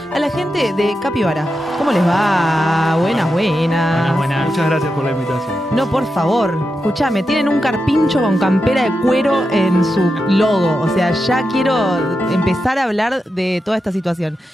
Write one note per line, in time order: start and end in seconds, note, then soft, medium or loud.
0.00 0.18 F3 medium
0.00 0.18 A4 medium
0.00 0.18 F5 medium
0.00 0.18 D6 medium
0.11 3.43 E4 medium
0.11 0.41 D5 medium
0.11 0.40 B5 medium
0.33 0.63 D3 medium
0.33 0.63 G4 medium
0.33 0.63 E5 medium
0.33 0.63 D6 medium
0.56 0.85 D4 medium
0.56 0.85 E5 medium
0.56 0.85 B5 medium
0.78 1.08 G3 medium
0.78 1.08 G4 medium
0.78 1.08 B5 medium
1.01 1.30 G4 medium
1.01 1.30 B4 medium
1.23 1.52 D3 medium
1.23 1.53 G4 medium
1.23 1.52 D5 medium
1.46 1.75 B4 medium
1.46 1.75 E5 medium
1.67 1.97 B3 medium
1.67 1.97 E5 medium
1.67 1.98 B5 medium
1.67 1.97 D6 medium
1.91 2.20 D5 medium
1.91 2.20 B5 medium
2.13 2.42 D3 medium
2.13 2.42 G4 medium
2.13 2.42 E5 medium
2.13 2.42 D6 medium
2.35 2.64 D4 medium
2.35 2.64 E5 medium
2.35 2.65 B5 medium
2.57 2.87 G3 medium
2.57 2.87 G4 medium
2.57 2.87 B5 medium
2.80 3.09 G4 medium
2.80 3.10 B4 medium
3.02 3.32 D3 medium
3.02 3.32 G4 medium
3.02 3.32 D5 medium
3.25 3.54 B4 medium
3.25 3.54 E5 medium
3.47 3.76 B3 medium
3.47 3.77 E5 medium
3.47 3.77 B5 medium
3.47 3.77 D6 medium
3.70 3.99 D4 medium
3.70 3.99 D5 medium
3.70 3.99 B5 medium
3.92 4.21 D3 medium
3.92 4.21 G4 medium
3.92 4.21 E5 medium
3.92 4.21 D6 medium
4.14 4.44 D4 medium
4.14 4.44 E5 medium
4.14 4.43 B5 medium
4.36 4.66 G3 loud
4.36 4.66 E4 medium
4.36 4.66 G4 medium
4.36 4.66 B5 medium
4.59 4.88 G4 medium
4.59 4.88 B4 medium
4.81 5.11 D3 medium
4.81 5.11 G4 medium
4.81 5.11 D5 medium
4.81 5.11 D6 medium
5.04 5.33 B4 medium
5.04 5.33 E5 medium
5.26 5.56 B3 medium
5.26 5.55 E5 medium
5.26 5.56 B5 medium
5.26 5.56 D6 medium
5.49 5.78 D4 medium
5.49 5.78 D5 medium
5.49 5.78 B5 medium
5.71 6.00 D3 medium
5.71 6.00 G4 medium
5.71 6.00 E5 medium
5.71 6.00 D6 medium
5.93 6.23 D4 medium
5.93 6.23 E5 medium
5.93 6.23 B5 medium
6.16 6.45 G3 medium
6.16 6.45 E4 medium
6.16 6.45 G4 medium
6.16 6.45 B5 medium
6.38 6.68 G4 medium
6.38 6.68 B4 medium
6.61 6.90 D3 medium
6.61 6.90 G4 medium
6.61 6.90 D5 medium
6.61 6.90 D6 medium
6.83 7.12 B4 medium
6.83 7.12 E5 medium
7.05 7.35 B3 medium
7.05 7.35 E5 medium
7.05 7.35 B5 medium
7.05 7.27 D6 medium
7.28 7.57 A3 loud
7.28 7.44 E4 soft
7.28 7.57 C5 medium
7.28 7.57 D5 medium
7.28 7.57 D6 medium
7.50 7.79 C3 medium
7.50 7.66 E4 medium
7.50 7.80 A4 medium
7.50 7.79 E5 medium
7.50 7.80 A6 medium
7.73 8.02 A3 medium
7.73 8.02 E4 medium
7.73 7.89 E4 medium
7.73 8.02 A5 medium
7.73 8.02 C6 medium
7.95 8.24 E3 loud
7.95 8.11 E4 medium
7.95 8.24 A4 medium
7.95 8.24 C5 medium
8.17 8.47 C4 medium
8.17 8.47 D4 loud
8.17 8.33 E4 medium
8.17 8.47 C5 medium
8.17 8.47 A6 loud
8.40 8.69 C3 medium
8.40 8.69 E4 medium
8.40 8.56 E4 medium
8.40 8.69 A4 medium
8.40 8.69 F6 medium
8.62 8.91 A3 loud
8.62 8.78 E4 medium
8.62 8.91 A4 medium
8.62 8.92 E5 medium
8.62 8.92 C6 medium
8.84 9.14 F3 medium
8.84 9.00 E4 medium
8.84 9.14 F4 medium
8.84 9.14 A5 medium
9.07 9.36 A3 loud
9.07 9.22 E4 medium
9.07 9.36 C5 medium
9.07 9.36 D5 medium
9.07 9.36 D6 medium
9.29 9.59 C3 medium
9.29 9.45 E4 loud
9.29 9.59 A4 medium
9.29 9.59 E5 medium
9.29 9.59 A6 medium
9.52 9.81 A3 medium
9.52 9.81 E4 medium
9.52 9.68 E4 medium
9.52 9.81 A5 medium
9.52 9.81 C6 medium
9.74 10.03 E3 loud
9.74 9.90 E4 medium
9.74 10.03 A4 medium
9.74 10.03 C5 medium
9.96 10.26 C4 medium
9.96 10.26 D4 loud
9.96 10.12 E4 medium
9.96 10.26 C5 medium
9.96 10.26 A6 loud
10.19 10.48 C3 medium
10.19 10.48 E4 medium
10.19 10.35 E4 medium
10.19 10.48 A4 medium
10.19 10.48 F6 medium
10.41 10.70 A3 medium
10.41 10.57 E4 soft
10.41 10.70 A4 medium
10.41 10.70 E5 medium
10.41 10.71 C6 medium
10.63 10.93 F3 medium
10.63 10.93 F4 loud
10.63 10.93 A5 medium
10.86 11.15 A3 loud
10.86 11.15 C5 medium
10.86 11.15 D5 medium
10.86 11.15 D6 medium
11.08 11.38 C3 medium
11.08 11.37 A4 loud
11.08 11.38 E5 medium
11.08 11.38 A6 loud
11.31 11.60 A3 medium
11.31 11.60 E4 medium
11.31 11.60 A5 medium
11.31 11.60 C6 medium
11.53 11.83 E3 loud
11.53 11.82 A4 medium
11.53 11.82 C5 medium
11.75 12.05 C4 medium
11.75 12.05 D4 medium
11.75 12.05 C5 medium
11.75 12.05 A6 loud
11.98 12.27 C3 medium
11.98 12.27 E4 medium
11.98 12.27 A4 medium
11.98 12.27 F6 medium
12.20 12.50 A3 loud
12.20 12.50 A4 medium
12.20 12.49 E5 loud
12.20 12.50 C6 medium
12.42 12.64 F3 medium
12.42 12.64 F4 loud
12.42 12.64 A5 medium